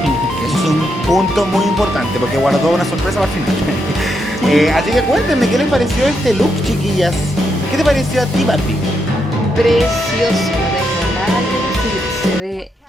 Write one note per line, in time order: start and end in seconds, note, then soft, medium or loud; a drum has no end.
0.00 0.54 A#2 loud
0.00 0.54 F3 medium
0.00 0.55 A#3 medium
0.00 0.58 D4 loud
0.00 0.55 F4 medium
0.00 0.55 A#4 medium
0.06 0.22 A#1 loud
0.06 0.29 A#5 medium
0.06 kick loud
0.06 open hi-hat medium
0.30 0.47 F2 medium
0.30 0.54 C6 loud
0.30 open hi-hat medium
0.54 0.86 A#1 medium
0.54 1.27 A#2 medium
0.54 1.28 F3 medium
0.54 1.28 A#3 medium
0.54 0.80 D6 loud
0.54 snare loud
0.54 open hi-hat medium
0.58 1.28 D4 medium
0.58 1.27 F4 medium
0.58 1.26 A#4 medium
0.78 1.76 A#2 medium
0.78 1.76 F3 medium
0.78 1.75 A#3 medium
0.78 1.05 C6 medium
0.78 open hi-hat medium
1.03 1.19 A#1 medium
1.03 1.30 A#5 medium
1.03 kick loud
1.03 open hi-hat medium
1.27 1.43 A#1 medium
1.27 1.77 A#2 medium
1.27 1.77 F3 medium
1.27 1.76 A#3 medium
1.27 1.79 D4 medium
1.27 1.76 F4 medium
1.27 1.75 A#4 medium
1.27 1.54 D6 medium
1.27 kick medium
1.27 open hi-hat medium
1.52 1.68 A1 medium
1.52 1.78 A#5 loud
1.52 snare loud
1.52 open hi-hat medium
1.77 1.93 G1 medium
1.77 2.49 G2 medium
1.77 2.48 D3 medium
1.77 2.50 G3 loud
1.77 2.50 B3 medium
1.77 2.51 D4 loud
1.77 2.51 G4 loud
1.77 2.01 D6 medium
1.77 kick loud
1.77 open hi-hat medium
2.02 2.17 G1 loud
2.02 2.28 B5 loud
2.02 open hi-hat medium
2.15 snare soft
2.26 2.41 G1 medium
2.26 2.72 E5 medium
2.26 open hi-hat medium
2.49 2.66 B1 medium
2.49 3.24 G2 medium
2.49 3.22 D3 medium
2.49 3.23 G3 medium
2.49 3.23 B3 medium
2.49 3.22 D4 medium
2.49 3.22 G4 loud
2.49 snare loud
2.49 open hi-hat medium
2.73 2.90 C2 medium
2.73 3.69 G2 medium
2.73 3.69 D3 medium
2.73 3.71 G3 medium
2.73 open hi-hat medium
2.98 3.29 G1 medium
2.98 kick loud
2.98 open hi-hat medium
3.22 3.70 G2 medium
3.22 3.70 D3 medium
3.22 3.72 G3 medium
3.22 3.72 B3 medium
3.22 3.72 D4 medium
3.22 3.72 G4 medium
3.22 kick medium
3.22 open hi-hat medium
3.47 3.63 G1 medium
3.47 snare loud
3.47 open hi-hat medium
3.71 3.87 F1 medium
3.71 4.42 G2 medium
3.71 4.42 D3 medium
3.71 4.44 G3 loud
3.71 4.44 B3 loud
3.71 4.44 D4 medium
3.71 4.44 G4 medium
3.71 open hi-hat medium
3.84 snare soft
3.95 4.11 G1 loud
3.95 kick loud
3.95 open hi-hat medium
4.19 4.35 D2 medium
4.19 open hi-hat medium
4.43 4.74 G1 medium
4.43 5.16 G2 medium
4.43 5.16 D3 medium
4.43 5.17 G3 medium
4.43 5.17 B3 medium
4.43 5.17 D4 medium
4.43 5.16 G4 medium
4.43 4.78 B5 loud
4.43 snare loud
4.43 open hi-hat medium
4.67 5.65 G2 medium
4.67 5.65 D3 medium
4.67 5.64 G3 medium
4.67 kick medium
4.67 open hi-hat medium
4.76 4.91 A5 medium
4.92 5.08 G1 medium
4.92 5.15 G5 medium
4.92 kick loud
4.92 open hi-hat medium
5.16 5.32 G1 medium
5.16 5.66 G3 medium
5.16 5.66 B3 medium
5.16 5.66 D4 medium
5.16 5.65 G4 medium
5.16 5.86 D5 medium
5.16 kick medium
5.16 open hi-hat medium
5.20 5.66 G2 medium
5.20 5.66 D3 medium
5.41 5.58 G1 medium
5.41 snare loud
5.41 open hi-hat medium
5.66 5.90 G1 loud
5.66 snare medium
5.78 floor tom medium
5.89 6.13 G1 medium
5.89 6.15 G2 medium
5.89 6.15 D3 medium
5.89 6.15 G3 loud
5.89 kick loud
5.89 crash loud
6.03 snare soft
6.15 6.38 G1 medium
6.15 6.38 G2 medium
6.15 6.38 D3 medium
6.15 open hi-hat medium
6.39 6.63 G1 loud
6.39 6.62 G2 medium
6.39 6.62 D3 loud
6.39 snare loud
6.39 open hi-hat medium
6.64 6.87 G1 medium
6.64 6.87 G2 medium
6.64 6.87 D3 medium
6.64 kick medium
6.64 open hi-hat medium
6.88 7.11 G1 medium
6.88 7.11 G2 medium
6.88 7.11 D3 medium
6.88 open hi-hat medium
7.12 7.36 G1 medium
7.12 7.36 G2 medium
7.12 7.36 D3 medium
7.12 kick medium
7.12 open hi-hat medium
7.37 7.61 F2 medium
7.37 7.60 G2 medium
7.37 7.60 D3 medium
7.37 snare loud
7.37 open hi-hat loud
7.61 7.85 G1 medium
7.61 7.85 G2 medium
7.61 7.86 D3 loud
7.61 7.86 G3 loud
7.61 open hi-hat medium
7.85 8.09 G1 loud
7.85 8.08 G2 medium
7.85 8.08 D3 loud
7.85 kick loud
7.85 open hi-hat medium
8.09 8.34 G1 medium
8.09 8.32 G2 medium
8.09 8.32 D3 medium
8.09 open hi-hat medium
8.33 8.58 G1 medium
8.33 8.56 G2 medium
8.33 8.56 D3 medium
8.33 snare loud
8.33 open hi-hat medium
8.58 8.82 G1 medium
8.58 8.81 G2 medium
8.58 8.81 D3 medium
8.58 kick medium
8.58 open hi-hat medium
8.83 9.30 G1 medium
8.83 9.05 G2 medium
8.83 9.05 D3 medium
8.83 snare medium
9.07 9.30 G2 medium
9.07 9.30 D3 medium
9.07 high tom medium
9.32 9.56 G1 loud
9.32 9.54 G2 medium
9.32 9.55 D3 medium
9.32 mid tom medium
9.44 mid tom medium
9.56 9.80 G1 medium
9.56 9.78 G2 loud
9.56 9.79 D3 loud
9.56 9.79 G3 loud
9.56 floor tom loud
9.69 floor tom loud
9.79 9.97 C1 loud
9.79 10.26 C2 loud
9.79 10.27 G2 medium
9.79 10.06 C3 loud
9.79 10.05 G3 loud
9.79 10.05 E4 loud
9.79 10.04 E4 medium
9.79 10.04 E5 loud
9.79 kick loud
9.79 crash loud
10.05 10.22 C1 medium
10.05 10.27 C3 medium
10.05 10.28 G3 medium
10.05 10.30 E4 medium
10.05 10.51 E4 medium
10.05 crash medium
10.09 10.57 E5 loud
10.27 10.46 C1 medium
10.27 10.77 C2 loud
10.27 10.75 G2 loud
10.27 10.53 C3 loud
10.27 10.51 G3 loud
10.27 10.51 E4 loud
10.27 snare loud
10.27 crash medium
10.51 10.70 F1 medium
10.51 10.76 C3 medium
10.51 10.77 G3 medium
10.51 10.78 E4 medium
10.51 kick loud
10.51 crash medium
10.56 10.78 G4 medium
10.56 10.81 G5 medium
10.76 10.94 C1 medium
10.76 11.00 G2 medium
10.76 11.00 C3 medium
10.76 11.00 G3 medium
10.76 11.00 E4 medium
10.76 crash loud
10.80 11.01 C5 medium
10.80 11.04 C6 loud
11.00 11.18 C1 medium
11.00 11.51 C2 medium
11.00 11.24 G2 medium
11.00 11.25 C3 medium
11.00 11.25 G3 loud
11.00 11.27 E4 loud
11.00 11.25 B4 medium
11.00 kick loud
11.00 crash medium
11.04 11.28 B5 loud
11.25 11.43 C1 loud
11.25 11.73 G2 medium
11.25 11.49 C3 medium
11.25 11.49 G3 medium
11.25 11.48 E4 medium
11.25 11.49 C5 medium
11.25 snare loud
11.25 crash loud
11.29 11.52 C6 loud
11.48 11.67 C#1 medium
11.48 11.74 C3 medium
11.48 11.73 G3 medium
11.48 11.75 E4 medium
11.48 11.73 C5 medium
11.48 crash medium
11.53 11.77 C6 loud
11.73 11.91 D1 loud
11.73 12.22 D2 loud
11.73 12.22 A2 loud
11.73 11.99 D3 loud
11.73 11.99 F3 loud
11.73 11.98 A3 loud
11.73 11.97 D4 loud
11.73 12.40 B4 medium
11.73 kick loud
11.73 crash loud
11.79 12.40 B5 loud
11.98 12.16 D1 medium
11.98 12.23 D3 medium
11.98 12.24 F3 medium
11.98 12.24 A3 medium
11.98 12.24 D4 medium
11.98 crash medium
12.23 12.40 D1 loud
12.23 12.40 D2 loud
12.23 12.40 A2 loud
12.23 12.40 D3 loud
12.23 12.40 F3 loud
12.23 12.40 A3 loud
12.23 12.40 D4 loud
12.23 snare loud
12.23 crash loud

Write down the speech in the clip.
Que eso es un punto muy importante, porque guardó una sorpresa para el final. Eh, así que cuéntenme, ¿qué les pareció este look, chiquillas? ¿Qué te pareció a ti, Barbie? Precioso, no tengo nada que decir. Se ve